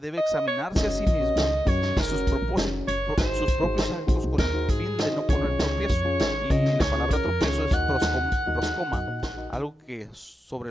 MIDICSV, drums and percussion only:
0, 0, Header, 1, 2, 480
1, 0, Start_track
1, 0, Key_signature, 6, "major"
1, 0, Tempo, 604230
1, 609, Time_signature, 4, 2, 24, 8
1, 8249, End_track
2, 0, Start_track
2, 0, Title_t, "Drums"
2, 604, Note_on_c, 9, 38, 106
2, 605, Note_on_c, 9, 36, 110
2, 605, Note_on_c, 9, 42, 87
2, 684, Note_off_c, 9, 36, 0
2, 684, Note_off_c, 9, 38, 0
2, 685, Note_off_c, 9, 42, 0
2, 847, Note_on_c, 9, 36, 82
2, 847, Note_on_c, 9, 42, 60
2, 927, Note_off_c, 9, 36, 0
2, 927, Note_off_c, 9, 42, 0
2, 1085, Note_on_c, 9, 42, 80
2, 1092, Note_on_c, 9, 38, 96
2, 1164, Note_off_c, 9, 42, 0
2, 1172, Note_off_c, 9, 38, 0
2, 1324, Note_on_c, 9, 42, 52
2, 1325, Note_on_c, 9, 36, 83
2, 1404, Note_off_c, 9, 36, 0
2, 1404, Note_off_c, 9, 42, 0
2, 1444, Note_on_c, 9, 38, 35
2, 1524, Note_off_c, 9, 38, 0
2, 1563, Note_on_c, 9, 36, 87
2, 1565, Note_on_c, 9, 38, 108
2, 1566, Note_on_c, 9, 42, 74
2, 1642, Note_off_c, 9, 36, 0
2, 1645, Note_off_c, 9, 38, 0
2, 1645, Note_off_c, 9, 42, 0
2, 1804, Note_on_c, 9, 36, 80
2, 1804, Note_on_c, 9, 42, 68
2, 1883, Note_off_c, 9, 36, 0
2, 1884, Note_off_c, 9, 42, 0
2, 2042, Note_on_c, 9, 42, 68
2, 2048, Note_on_c, 9, 38, 101
2, 2121, Note_off_c, 9, 42, 0
2, 2127, Note_off_c, 9, 38, 0
2, 2288, Note_on_c, 9, 42, 72
2, 2368, Note_off_c, 9, 42, 0
2, 2523, Note_on_c, 9, 36, 114
2, 2523, Note_on_c, 9, 38, 102
2, 2524, Note_on_c, 9, 42, 84
2, 2602, Note_off_c, 9, 36, 0
2, 2602, Note_off_c, 9, 38, 0
2, 2603, Note_off_c, 9, 42, 0
2, 2763, Note_on_c, 9, 42, 70
2, 2765, Note_on_c, 9, 36, 84
2, 2842, Note_off_c, 9, 42, 0
2, 2844, Note_off_c, 9, 36, 0
2, 3000, Note_on_c, 9, 42, 77
2, 3007, Note_on_c, 9, 38, 93
2, 3079, Note_off_c, 9, 42, 0
2, 3087, Note_off_c, 9, 38, 0
2, 3243, Note_on_c, 9, 36, 85
2, 3247, Note_on_c, 9, 42, 55
2, 3323, Note_off_c, 9, 36, 0
2, 3327, Note_off_c, 9, 42, 0
2, 3482, Note_on_c, 9, 36, 97
2, 3482, Note_on_c, 9, 38, 108
2, 3482, Note_on_c, 9, 42, 74
2, 3561, Note_off_c, 9, 36, 0
2, 3561, Note_off_c, 9, 38, 0
2, 3561, Note_off_c, 9, 42, 0
2, 3724, Note_on_c, 9, 36, 82
2, 3725, Note_on_c, 9, 42, 69
2, 3803, Note_off_c, 9, 36, 0
2, 3805, Note_off_c, 9, 42, 0
2, 3959, Note_on_c, 9, 42, 78
2, 3965, Note_on_c, 9, 38, 97
2, 4038, Note_off_c, 9, 42, 0
2, 4045, Note_off_c, 9, 38, 0
2, 4201, Note_on_c, 9, 36, 101
2, 4207, Note_on_c, 9, 42, 66
2, 4281, Note_off_c, 9, 36, 0
2, 4287, Note_off_c, 9, 42, 0
2, 4445, Note_on_c, 9, 38, 104
2, 4446, Note_on_c, 9, 42, 87
2, 4524, Note_off_c, 9, 38, 0
2, 4525, Note_off_c, 9, 42, 0
2, 4681, Note_on_c, 9, 42, 57
2, 4684, Note_on_c, 9, 36, 76
2, 4760, Note_off_c, 9, 42, 0
2, 4764, Note_off_c, 9, 36, 0
2, 4921, Note_on_c, 9, 42, 78
2, 4929, Note_on_c, 9, 38, 103
2, 5001, Note_off_c, 9, 42, 0
2, 5009, Note_off_c, 9, 38, 0
2, 5165, Note_on_c, 9, 36, 82
2, 5166, Note_on_c, 9, 42, 52
2, 5245, Note_off_c, 9, 36, 0
2, 5246, Note_off_c, 9, 42, 0
2, 5283, Note_on_c, 9, 38, 32
2, 5362, Note_off_c, 9, 38, 0
2, 5404, Note_on_c, 9, 36, 89
2, 5404, Note_on_c, 9, 38, 110
2, 5404, Note_on_c, 9, 42, 84
2, 5483, Note_off_c, 9, 36, 0
2, 5483, Note_off_c, 9, 38, 0
2, 5483, Note_off_c, 9, 42, 0
2, 5646, Note_on_c, 9, 36, 84
2, 5647, Note_on_c, 9, 42, 67
2, 5725, Note_off_c, 9, 36, 0
2, 5726, Note_off_c, 9, 42, 0
2, 5882, Note_on_c, 9, 42, 73
2, 5888, Note_on_c, 9, 38, 97
2, 5961, Note_off_c, 9, 42, 0
2, 5968, Note_off_c, 9, 38, 0
2, 6126, Note_on_c, 9, 36, 98
2, 6129, Note_on_c, 9, 42, 71
2, 6206, Note_off_c, 9, 36, 0
2, 6208, Note_off_c, 9, 42, 0
2, 6368, Note_on_c, 9, 38, 97
2, 6369, Note_on_c, 9, 42, 78
2, 6447, Note_off_c, 9, 38, 0
2, 6448, Note_off_c, 9, 42, 0
2, 6606, Note_on_c, 9, 42, 58
2, 6610, Note_on_c, 9, 36, 74
2, 6685, Note_off_c, 9, 42, 0
2, 6689, Note_off_c, 9, 36, 0
2, 6844, Note_on_c, 9, 42, 74
2, 6851, Note_on_c, 9, 38, 97
2, 6923, Note_off_c, 9, 42, 0
2, 6931, Note_off_c, 9, 38, 0
2, 7091, Note_on_c, 9, 36, 79
2, 7093, Note_on_c, 9, 42, 59
2, 7171, Note_off_c, 9, 36, 0
2, 7173, Note_off_c, 9, 42, 0
2, 7331, Note_on_c, 9, 36, 83
2, 7332, Note_on_c, 9, 38, 105
2, 7332, Note_on_c, 9, 42, 75
2, 7410, Note_off_c, 9, 36, 0
2, 7411, Note_off_c, 9, 38, 0
2, 7412, Note_off_c, 9, 42, 0
2, 7572, Note_on_c, 9, 36, 85
2, 7572, Note_on_c, 9, 42, 74
2, 7651, Note_off_c, 9, 36, 0
2, 7651, Note_off_c, 9, 42, 0
2, 8055, Note_on_c, 9, 38, 86
2, 8134, Note_off_c, 9, 38, 0
2, 8173, Note_on_c, 9, 38, 78
2, 8249, Note_off_c, 9, 38, 0
2, 8249, End_track
0, 0, End_of_file